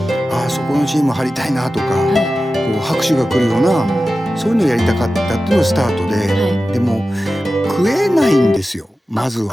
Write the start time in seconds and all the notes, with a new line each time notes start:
0.09 C3 E4 C5
0.31 E3
0.51 C4
0.74 E3
1.15 C4
1.36 E3
1.57 C4
1.77 C3 C4 G4
1.96 E3
2.15 C4 G4 E5
2.36 E3
2.54 F4 D5
2.73 C4
2.93 E3 E4 C5
3.12 C4
3.31 A2 D4 B4
3.50 E3
3.70 C4
3.88 E3
4.07 C4 A4
4.26 A3
4.43 C4
4.61 E3
4.79 F2 A3 F4
4.97 A3
5.15 C4 F4 D5
5.33 A3
5.51 F#2 F#4 C5
5.70 A3
5.89 C4 D4 A4
6.08 A3
6.28 G2 D4 B4
6.49 G3
6.68 D4
6.87 G3
7.25 D3 E4 C5
7.45 D4 B4
7.64 G3 C4 A4
7.84 C3 C4 G4
8.03 G3
8.21 E4 G4 E5
8.42 G3